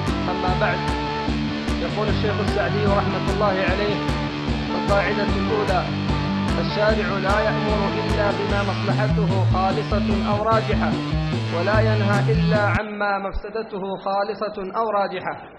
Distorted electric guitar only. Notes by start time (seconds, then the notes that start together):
Already playing: D4
0.08 G2 D3 G3
0.28 D3 A3 D4
0.48 D3 A3 D4
0.67 D3 A3 D4
0.87 D3 A3 D4
1.07 D3 A3 D4
1.28 D3 A3 D4
1.48 D3 A3 D4
1.69 D3 A3 D4
1.88 D3 A3 D4
2.08 G2 D3 G3
2.27 G2 D3 G3
2.47 G2 D3 G3
2.68 G2 D3 G3
2.88 G2 D3 G3
3.08 G2 D3 G3
3.29 G2 D3 G3
3.48 D3 A3 D4
3.68 D3 A3 D4
3.88 D3 A3 D4
4.08 D3 A3 D4
4.28 D3 A3 D4
4.48 D3 A3 D4
4.67 D3 A3 D4
4.89 D3 A3 D4
5.09 D3 A3 D4
5.29 G2 D3 G3
5.48 G2 D3 G3
5.68 G2 D3 G3
5.88 G2 D3 G3
6.07 G2 D3 G3
6.28 G2 D3 G3
6.48 G2 D3 G3
6.69 D3 A3 D4
6.88 D3 A3 D4
7.09 D3 A3 D4
7.27 D3 A3 D4
7.49 D3 A3 D4
7.68 A2 E3 A3
7.88 A2 E3 A3
8.08 A2 E3 A3
8.29 A2 E3 A3
8.50 A2
8.90 C3
9.10 E3
9.31 A2
9.52 A2
9.72 D3
9.92 A2
10.33 muted distorted electric guitar stroke
10.53 C3
10.73 A2
10.93 D3
11.12 D#3
11.34 A2
11.74 A2
12.14 C3
12.34 E3
12.55 A2